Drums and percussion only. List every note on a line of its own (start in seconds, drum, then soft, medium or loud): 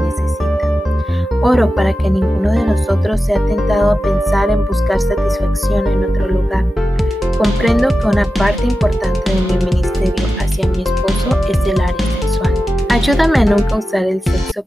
6.99 kick loud
6.99 closed hi-hat medium
7.11 closed hi-hat soft
7.22 closed hi-hat medium
7.33 closed hi-hat medium
7.45 snare loud
7.45 closed hi-hat medium
7.56 closed hi-hat medium
7.67 kick medium
7.67 closed hi-hat medium
7.79 closed hi-hat medium
7.90 kick medium
7.90 closed hi-hat medium
8.01 closed hi-hat soft
8.13 kick medium
8.13 closed hi-hat medium
8.24 closed hi-hat soft
8.36 snare loud
8.36 closed hi-hat medium
8.47 closed hi-hat soft
8.58 closed hi-hat medium
8.70 closed hi-hat medium
8.81 kick loud
8.81 closed hi-hat medium
8.92 closed hi-hat soft
9.04 closed hi-hat medium
9.15 closed hi-hat medium
9.26 snare loud
9.26 closed hi-hat medium
9.38 closed hi-hat soft
9.49 closed hi-hat medium
9.61 closed hi-hat medium
9.72 kick medium
9.72 closed hi-hat medium
9.83 closed hi-hat soft
9.95 closed hi-hat medium
10.06 closed hi-hat soft
10.18 snare loud
10.18 closed hi-hat medium
10.29 closed hi-hat soft
10.40 closed hi-hat medium
10.52 closed hi-hat medium
10.63 kick loud
10.63 closed hi-hat medium
10.74 closed hi-hat soft
10.86 closed hi-hat medium
10.97 closed hi-hat medium
11.08 snare loud
11.08 closed hi-hat medium
11.20 closed hi-hat soft
11.31 kick medium
11.31 closed hi-hat medium
11.43 closed hi-hat medium
11.54 kick medium
11.54 closed hi-hat medium
11.65 closed hi-hat soft
11.76 kick medium
11.76 closed hi-hat medium
11.88 closed hi-hat soft
11.99 snare loud
11.99 closed hi-hat medium
12.10 closed hi-hat soft
12.22 closed hi-hat medium
12.33 closed hi-hat medium
12.45 kick loud
12.45 closed hi-hat medium
12.56 closed hi-hat soft
12.67 closed hi-hat medium
12.78 closed hi-hat medium
12.90 snare loud
12.90 closed hi-hat medium
13.01 closed hi-hat medium
13.13 closed hi-hat medium
13.24 closed hi-hat medium
13.35 kick medium
13.35 closed hi-hat medium
13.47 closed hi-hat soft
13.58 closed hi-hat medium
13.69 closed hi-hat soft
14.26 kick loud
14.26 closed hi-hat medium
14.26 crash loud
14.38 closed hi-hat soft